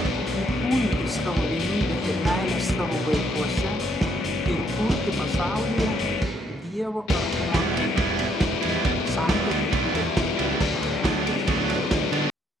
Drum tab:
CC |x---------------|----------------|----------------|--------x-------|
RD |----------------|----------------|----------------|----------------|
HH |--x---x---x---x-|--x---x---x---x-|--x---x---x---x-|--x---x---------|
SD |----------------|----o-------o---|----o-------o---|----o-----------|
BD |o---o---o---o---|o---o---o---o---|o---o---o---o---|o---o---o-------|

CC |x---------------|----------------|x---------------|
RD |--x-x-x-x-x-x-x-|x-x-x-x-x-x-x-x-|--x-x-x-x-x-x-x-|
HH |----------------|----------------|----------------|
SD |----o-------o---|----o-------o---|----o--o----o---|
BD |o---o---o---o---|o---o---o---o---|o---o---o---o---|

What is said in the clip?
Įkūnyti savo vienybę ir meilę savo vaikuose ir kurti pasaulyje Dievo artumo erdvę. Santoka kūrė Dievo artumo erdvę.